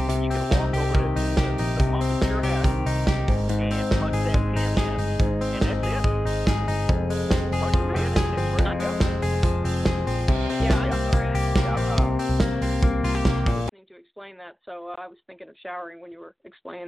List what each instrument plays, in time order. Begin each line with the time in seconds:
Already playing: picked electric bass C2, clean electric guitar D#3 C4 G4
0.09 clean electric guitar C3, closed hi-hat
0.30 clean electric guitar C4, open hi-hat
0.51 picked electric bass C2, clean electric guitar D#4, kick, snare, closed hi-hat
0.73 picked electric bass C2, clean electric guitar G4, open hi-hat
0.95 picked electric bass C2, clean electric guitar D#3, kick, closed hi-hat
1.16 picked electric bass C2, clean electric guitar D#4, open hi-hat
1.37 picked electric bass C2, clean electric guitar G4, kick, snare, closed hi-hat
1.58 picked electric bass A#1, clean electric guitar D#4, open hi-hat
1.80 picked electric bass C2, clean electric guitar C3, kick, closed hi-hat
2.01 clean electric guitar C4, open hi-hat
2.22 picked electric bass C2, clean electric guitar D#4, kick, snare, closed hi-hat
2.43 picked electric bass C2, clean electric guitar G4, open hi-hat
2.64 picked electric bass C2, clean electric guitar D#3, kick, closed hi-hat
2.85 picked electric bass C2, clean electric guitar D#4, open hi-hat
3.07 picked electric bass C2, clean electric guitar G4, kick, snare, closed hi-hat
3.28 picked electric bass G#1, clean electric guitar G#2, kick, open hi-hat
3.49 clean electric guitar G#2, closed hi-hat
3.71 clean electric guitar C4, open hi-hat
3.91 picked electric bass G#1, clean electric guitar D#4, kick, snare
4.13 picked electric bass G#1, clean electric guitar G#4, open hi-hat
4.34 picked electric bass G#1, clean electric guitar G#3, kick
4.55 picked electric bass G#1, clean electric guitar D#4, open hi-hat
4.77 picked electric bass G#1, clean electric guitar G#4, kick, snare, closed hi-hat
4.98 picked electric bass G1, clean electric guitar D#4, open hi-hat
5.20 picked electric bass G#1, clean electric guitar G#2, kick, closed hi-hat
5.41 clean electric guitar C4, open hi-hat
5.61 picked electric bass G#1, clean electric guitar D#4, kick, snare, closed hi-hat
5.83 picked electric bass G#1, clean electric guitar G#4, open hi-hat
6.04 picked electric bass G#1, clean electric guitar G#3, kick, closed hi-hat
6.25 picked electric bass G#1, clean electric guitar D#4, open hi-hat
6.47 picked electric bass G#1, clean electric guitar G#4, kick, snare, closed hi-hat
6.68 picked electric bass G1, clean electric guitar D#4, open hi-hat
6.89 picked electric bass F1, clean electric guitar F2, kick, closed hi-hat
7.10 clean electric guitar G#3, open hi-hat
7.31 picked electric bass F1, clean electric guitar C4, kick, snare, closed hi-hat
7.52 picked electric bass F1, clean electric guitar G#4, open hi-hat
7.74 picked electric bass F1, clean electric guitar F3, kick, closed hi-hat
7.95 picked electric bass F1, clean electric guitar C4, open hi-hat
8.16 picked electric bass F1, clean electric guitar G#4, kick, snare, closed hi-hat
8.37 picked electric bass G1, clean electric guitar C4, open hi-hat
8.58 picked electric bass F1, clean electric guitar F2, kick, closed hi-hat
8.80 clean electric guitar G#3, open hi-hat
9.00 picked electric bass F1, clean electric guitar C4, kick, snare, closed hi-hat
9.22 picked electric bass F1, clean electric guitar G#4, open hi-hat
9.43 picked electric bass F1, clean electric guitar F3, kick, closed hi-hat
9.64 picked electric bass F1, clean electric guitar C4, open hi-hat
9.85 picked electric bass F1, clean electric guitar G#4, kick, snare, closed hi-hat
10.07 picked electric bass A#1, clean electric guitar C4, open hi-hat
10.28 picked electric bass C2, clean electric guitar C3, kick, crash
10.50 clean electric guitar C4, open hi-hat
10.60 picked electric bass C2
10.70 picked electric bass C2, clean electric guitar A#3, kick, snare, closed hi-hat
10.91 picked electric bass C2, clean electric guitar C4, open hi-hat
11.13 picked electric bass C2, clean electric guitar A#3, kick, closed hi-hat
11.34 picked electric bass C2, clean electric guitar G4, open hi-hat
11.56 picked electric bass C2, clean electric guitar A#3, kick, snare, closed hi-hat
11.76 picked electric bass A#1, clean electric guitar C4, open hi-hat
11.98 picked electric bass C2, clean electric guitar C3, kick, closed hi-hat
12.19 clean electric guitar C4, open hi-hat
12.29 picked electric bass C2
12.40 picked electric bass C2, clean electric guitar A#3, kick, snare, closed hi-hat
12.61 picked electric bass C2, clean electric guitar C4, open hi-hat
12.83 picked electric bass C2, clean electric guitar A#3, kick, closed hi-hat
13.04 picked electric bass C2, clean electric guitar F4, open hi-hat
13.15 clean electric guitar G4
13.25 picked electric bass C2, clean electric guitar A#3, kick, snare, closed hi-hat
13.46 picked electric bass A#1, clean electric guitar A#2, kick, open hi-hat